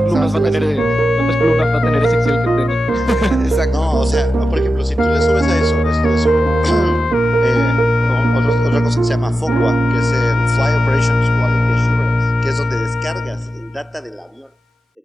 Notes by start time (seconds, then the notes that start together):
Already playing: G#1
0.14 C4
0.36 G4
0.77 A#1 A#3 C#5
0.99 A#4
1.20 C#4
1.41 A#4
1.62 F5
1.83 A#3 D#5
2.04 A#4 F5
2.25 A#3 F5
2.46 F4 D#5
2.68 C#5
2.88 C2 A#3 C5
3.09 A#4
3.31 C4
3.51 A#4
3.93 A#3
4.13 A#4
4.34 A#3
4.56 G4
4.98 D#2 A#3 F5
5.19 A#4
5.40 C#4 C#5
5.61 A#4
5.84 D#5
6.04 A#3 C#5
6.25 A#4 C5
6.46 A#3
6.68 F4
7.11 A#1 A#3 A#4
7.33 A#4
7.56 C#4
7.78 A#4
8.24 A#3
8.48 A#4
8.72 A#3
8.97 F4
9.47 A#1 A#3 A#4
9.52 C#4
9.56 F4
9.60 A#4